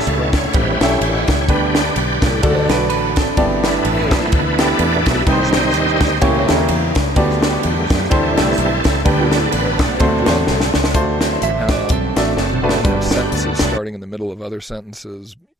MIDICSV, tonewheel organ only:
0, 0, Header, 1, 2, 480
1, 0, Start_track
1, 0, Key_signature, 1, "major"
1, 0, Tempo, 473560
1, 1508, Time_signature, 4, 2, 24, 8
1, 13979, End_track
2, 0, Start_track
2, 0, Title_t, "Tonewheel organ"
2, 0, Program_c, 0, 16
2, 0, Note_on_c, 0, 61, 64
2, 0, Note_on_c, 0, 64, 62
2, 0, Note_on_c, 0, 69, 95
2, 350, Note_on_c, 0, 73, 97
2, 369, Note_off_c, 0, 69, 0
2, 536, Note_off_c, 0, 61, 0
2, 538, Note_off_c, 0, 64, 0
2, 542, Note_on_c, 0, 59, 47
2, 545, Note_on_c, 0, 55, 52
2, 548, Note_on_c, 0, 61, 62
2, 550, Note_on_c, 0, 64, 70
2, 555, Note_on_c, 0, 67, 61
2, 557, Note_on_c, 0, 71, 105
2, 560, Note_off_c, 0, 73, 0
2, 791, Note_off_c, 0, 59, 0
2, 793, Note_off_c, 0, 55, 0
2, 794, Note_off_c, 0, 61, 0
2, 804, Note_off_c, 0, 64, 0
2, 808, Note_off_c, 0, 67, 0
2, 817, Note_on_c, 0, 64, 71
2, 819, Note_on_c, 0, 73, 118
2, 820, Note_on_c, 0, 67, 69
2, 834, Note_off_c, 0, 71, 0
2, 1266, Note_off_c, 0, 73, 0
2, 1302, Note_on_c, 0, 73, 100
2, 1465, Note_off_c, 0, 64, 0
2, 1466, Note_off_c, 0, 67, 0
2, 1498, Note_on_c, 0, 55, 67
2, 1506, Note_on_c, 0, 59, 57
2, 1510, Note_on_c, 0, 62, 86
2, 1511, Note_on_c, 0, 71, 121
2, 1514, Note_on_c, 0, 67, 89
2, 1515, Note_off_c, 0, 73, 0
2, 1633, Note_off_c, 0, 71, 0
2, 1771, Note_off_c, 0, 67, 0
2, 1780, Note_on_c, 0, 74, 106
2, 1783, Note_on_c, 0, 67, 76
2, 1791, Note_on_c, 0, 71, 76
2, 1840, Note_off_c, 0, 55, 0
2, 1845, Note_off_c, 0, 59, 0
2, 1847, Note_off_c, 0, 62, 0
2, 2451, Note_on_c, 0, 57, 51
2, 2453, Note_on_c, 0, 54, 54
2, 2463, Note_on_c, 0, 62, 63
2, 2698, Note_off_c, 0, 74, 0
2, 2699, Note_off_c, 0, 67, 0
2, 2703, Note_off_c, 0, 71, 0
2, 3172, Note_off_c, 0, 57, 0
2, 3173, Note_off_c, 0, 54, 0
2, 3179, Note_off_c, 0, 62, 0
2, 3683, Note_on_c, 0, 52, 61
2, 3689, Note_on_c, 0, 57, 50
2, 3693, Note_on_c, 0, 62, 60
2, 3693, Note_on_c, 0, 71, 87
2, 3696, Note_on_c, 0, 59, 61
2, 3700, Note_on_c, 0, 64, 61
2, 4140, Note_off_c, 0, 71, 0
2, 4160, Note_on_c, 0, 72, 85
2, 4360, Note_off_c, 0, 72, 0
2, 4378, Note_off_c, 0, 64, 0
2, 4380, Note_off_c, 0, 62, 0
2, 4389, Note_on_c, 0, 71, 96
2, 4390, Note_on_c, 0, 64, 66
2, 4392, Note_on_c, 0, 62, 59
2, 4642, Note_off_c, 0, 71, 0
2, 4654, Note_on_c, 0, 71, 72
2, 4661, Note_on_c, 0, 74, 114
2, 5133, Note_on_c, 0, 76, 106
2, 5152, Note_off_c, 0, 74, 0
2, 5293, Note_off_c, 0, 52, 0
2, 5297, Note_off_c, 0, 57, 0
2, 5300, Note_off_c, 0, 59, 0
2, 5300, Note_off_c, 0, 71, 0
2, 5304, Note_off_c, 0, 64, 0
2, 5306, Note_off_c, 0, 62, 0
2, 5326, Note_off_c, 0, 76, 0
2, 5339, Note_on_c, 0, 51, 66
2, 5346, Note_on_c, 0, 55, 55
2, 5350, Note_on_c, 0, 60, 76
2, 5353, Note_on_c, 0, 63, 84
2, 5353, Note_on_c, 0, 72, 102
2, 5355, Note_on_c, 0, 67, 83
2, 5594, Note_off_c, 0, 67, 0
2, 5596, Note_off_c, 0, 72, 0
2, 5600, Note_on_c, 0, 75, 119
2, 5607, Note_on_c, 0, 67, 67
2, 5608, Note_on_c, 0, 72, 68
2, 6258, Note_off_c, 0, 51, 0
2, 6262, Note_off_c, 0, 55, 0
2, 6264, Note_off_c, 0, 60, 0
2, 6265, Note_off_c, 0, 63, 0
2, 6292, Note_on_c, 0, 52, 60
2, 6299, Note_on_c, 0, 55, 54
2, 6303, Note_on_c, 0, 58, 66
2, 6525, Note_off_c, 0, 75, 0
2, 6528, Note_off_c, 0, 67, 0
2, 6529, Note_off_c, 0, 72, 0
2, 7010, Note_off_c, 0, 52, 0
2, 7014, Note_off_c, 0, 55, 0
2, 7016, Note_off_c, 0, 58, 0
2, 7265, Note_on_c, 0, 55, 64
2, 7276, Note_on_c, 0, 57, 60
2, 7282, Note_on_c, 0, 59, 70
2, 7728, Note_off_c, 0, 59, 0
2, 7740, Note_on_c, 0, 59, 63
2, 7752, Note_on_c, 0, 67, 85
2, 8181, Note_off_c, 0, 55, 0
2, 8185, Note_off_c, 0, 59, 0
2, 8186, Note_off_c, 0, 57, 0
2, 8210, Note_on_c, 0, 52, 58
2, 8219, Note_on_c, 0, 55, 53
2, 8225, Note_on_c, 0, 60, 71
2, 8232, Note_on_c, 0, 64, 66
2, 8234, Note_on_c, 0, 69, 103
2, 8239, Note_off_c, 0, 67, 0
2, 8929, Note_off_c, 0, 52, 0
2, 8934, Note_off_c, 0, 55, 0
2, 9142, Note_off_c, 0, 60, 0
2, 9144, Note_off_c, 0, 64, 0
2, 9145, Note_off_c, 0, 69, 0
2, 9165, Note_on_c, 0, 50, 69
2, 9172, Note_on_c, 0, 55, 62
2, 9176, Note_on_c, 0, 59, 83
2, 9177, Note_on_c, 0, 62, 83
2, 9177, Note_on_c, 0, 67, 114
2, 9431, Note_off_c, 0, 67, 0
2, 9436, Note_on_c, 0, 69, 110
2, 9509, Note_off_c, 0, 50, 0
2, 9513, Note_off_c, 0, 55, 0
2, 9643, Note_on_c, 0, 71, 113
2, 9657, Note_off_c, 0, 69, 0
2, 9931, Note_on_c, 0, 66, 88
2, 9932, Note_off_c, 0, 71, 0
2, 9938, Note_on_c, 0, 57, 65
2, 9938, Note_on_c, 0, 60, 63
2, 10097, Note_off_c, 0, 59, 0
2, 10097, Note_off_c, 0, 62, 0
2, 10115, Note_off_c, 0, 60, 0
2, 10116, Note_on_c, 0, 52, 55
2, 10127, Note_on_c, 0, 54, 53
2, 10127, Note_on_c, 0, 60, 62
2, 10465, Note_off_c, 0, 52, 0
2, 10470, Note_off_c, 0, 54, 0
2, 10471, Note_off_c, 0, 60, 0
2, 10851, Note_off_c, 0, 66, 0
2, 10855, Note_off_c, 0, 57, 0
2, 11354, Note_on_c, 0, 52, 53
2, 11359, Note_on_c, 0, 54, 51
2, 11361, Note_on_c, 0, 60, 67
2, 11664, Note_off_c, 0, 52, 0
2, 11666, Note_off_c, 0, 54, 0
2, 11667, Note_off_c, 0, 60, 0
2, 12538, Note_on_c, 0, 60, 53
2, 12538, Note_on_c, 0, 69, 88
2, 12543, Note_on_c, 0, 66, 59
2, 12988, Note_off_c, 0, 60, 0
2, 12988, Note_off_c, 0, 69, 0
2, 12991, Note_off_c, 0, 66, 0
2, 13030, Note_on_c, 0, 59, 68
2, 13032, Note_on_c, 0, 67, 95
2, 13036, Note_on_c, 0, 62, 68
2, 13518, Note_off_c, 0, 62, 0
2, 13525, Note_off_c, 0, 67, 0
2, 13525, Note_on_c, 0, 66, 63
2, 13530, Note_on_c, 0, 62, 60
2, 13533, Note_on_c, 0, 69, 89
2, 13777, Note_off_c, 0, 59, 0
2, 13786, Note_on_c, 0, 54, 55
2, 13789, Note_on_c, 0, 59, 62
2, 13792, Note_on_c, 0, 57, 54
2, 13969, Note_off_c, 0, 69, 0
2, 13979, Note_off_c, 0, 54, 0
2, 13979, Note_off_c, 0, 57, 0
2, 13979, Note_off_c, 0, 59, 0
2, 13979, Note_off_c, 0, 62, 0
2, 13979, Note_off_c, 0, 66, 0
2, 13979, End_track
0, 0, End_of_file